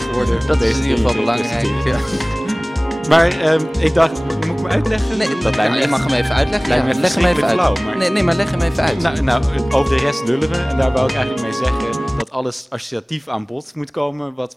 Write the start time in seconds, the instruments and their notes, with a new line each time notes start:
Already playing: upright bass G1, string section C3 A#3 D#4, tine electric piano A#3 C4 D#4 G4
0.00 pedal steel guitar C5
0.14 open hi-hat, cabasa
0.26 upright bass C#2, kick, high conga, cabasa
0.41 open hi-hat, cabasa
0.51 string section C#3 G#3 A#4, tine electric piano C4 C#4 F4, pedal steel guitar A#4, kick, open hi-hat, cabasa
0.56 tine electric piano G#4
0.69 high conga, cabasa
0.82 cabasa
0.97 upright bass C#2, open hi-hat, cabasa
1.09 pedal steel guitar G#4, finger snap, open hi-hat, high conga, cabasa
1.25 cabasa
1.38 cabasa
1.52 upright bass C#2, open hi-hat, high conga, cabasa
1.65 pedal steel guitar C#5, open hi-hat, cabasa
1.81 cabasa
1.90 upright bass G#1, tine electric piano C4 C#4 F4, kick, low conga, cabasa
1.95 tine electric piano G#4
2.06 upright bass G#1, pedal steel guitar C5, open hi-hat, high conga, cabasa
2.20 upright bass G#1, pedal steel guitar C5, finger snap, open hi-hat, cabasa
2.36 open hi-hat, cabasa
2.47 pedal steel guitar A#4, high conga, cabasa
2.63 open hi-hat, cabasa
2.74 string section A#3, tine electric piano C4 C#4 F4, kick, open hi-hat, cabasa
2.78 tine electric piano G#4
2.91 finger snap, open hi-hat, high conga, cabasa
3.03 low conga, cabasa
3.19 upright bass C#2, kick, open hi-hat, cabasa
3.31 finger snap, open hi-hat, high conga, cabasa
3.47 open hi-hat, cabasa
3.59 cabasa
3.74 upright bass C#2, open hi-hat, high conga, cabasa
3.87 cross-stick, open hi-hat, cabasa
4.02 cross-stick, open hi-hat, cabasa
4.12 upright bass C#2, tine electric piano C4 C#4 F4, cabasa
4.17 tine electric piano G#4
4.30 upright bass G#1, cross-stick, open hi-hat, high conga, cabasa
4.42 finger snap, cross-stick, open hi-hat, cabasa
4.58 open hi-hat, low conga, cabasa
4.70 upright bass G#1, cross-stick, high conga, cabasa
4.86 cross-stick, open hi-hat, cabasa
4.96 string section C3 A#3 D#4, tine electric piano A#3 C4 D#4, kick, open hi-hat, crash, cabasa
5.00 tine electric piano G4
5.14 open hi-hat, high conga
5.26 pedal steel guitar C#5, cabasa
5.41 upright bass C2, pedal steel guitar D#5, open hi-hat, cabasa
5.54 finger snap, open hi-hat, high conga, cabasa
5.81 pedal steel guitar F5, cabasa
5.97 upright bass C2, open hi-hat, high conga, cabasa
6.09 pedal steel guitar G5, open hi-hat, cabasa
6.26 cabasa
6.35 upright bass G1, tine electric piano A#3 C4 D#4, kick, cabasa
6.39 tine electric piano G4
6.53 upright bass G1, open hi-hat, high conga, cabasa
6.65 upright bass G1, finger snap, open hi-hat, cabasa
6.92 high conga, cabasa
7.08 open hi-hat, cabasa
7.18 tine electric piano A#3 C4 D#4, pedal steel guitar C5, kick, open hi-hat, cabasa
7.22 tine electric piano G4
7.35 finger snap, open hi-hat, high conga
7.48 pedal steel guitar C#5, low conga, cabasa
7.64 upright bass C2, kick, open hi-hat, cabasa
7.76 pedal steel guitar D#5, finger snap, open hi-hat, high conga, cabasa
8.04 cabasa
8.19 upright bass C2, open hi-hat, high conga, cabasa
8.31 open hi-hat, cabasa
8.47 upright bass C2, cabasa
8.57 tine electric piano A#3 C4 D#4, kick, cabasa
8.61 tine electric piano G4
8.75 upright bass G1, open hi-hat, high conga, cabasa
8.87 finger snap, open hi-hat, cabasa
9.02 low conga
9.14 upright bass C#2, kick, high conga, cabasa
9.31 open hi-hat, cabasa
9.40 string section C#3 G#3 A#4, tine electric piano A#3 C#4 F4, kick, open hi-hat, cabasa
9.45 tine electric piano G#4
9.58 open hi-hat, high conga
9.71 pedal steel guitar C#5, cabasa
9.86 upright bass C#2, open hi-hat, cabasa
9.98 finger snap, open hi-hat, high conga, cabasa
10.27 cabasa
10.41 upright bass C#2, open hi-hat, high conga, cabasa
10.54 pedal steel guitar F5, open hi-hat, cabasa
10.70 cabasa
10.79 upright bass G#1, tine electric piano C4 C#4 F4, kick, cabasa
10.84 tine electric piano G#4
10.97 upright bass G#1, open hi-hat, high conga, cabasa
11.09 upright bass G#1, pedal steel guitar D#5, finger snap, open hi-hat, cabasa
11.37 pedal steel guitar C#5, high conga, cabasa
11.52 open hi-hat, cabasa
11.62 tine electric piano A#3 C#4 F4, string section A#3, kick, open hi-hat, cabasa
11.67 tine electric piano G#4
11.80 finger snap, open hi-hat, high conga
11.92 low conga, cabasa
12.08 upright bass C#2, kick, open hi-hat, cabasa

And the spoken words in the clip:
geworden om dat deze is in ieder geval belangrijk. Ja. Maar ehm, ik dacht, moet ik hem uitleggen? Nee, dat nou, lijkt me je echt- mag hem even uitleggen. lijkt ja. me Leg hem even uit. verschrikkelijk flauw, maar- Nee, nee, maar leg hem even uit. Nou, nou, over de rest lullen we. En daar wou ik eigenlijk mee zeggen dat alles associatief aan bod moet komen wat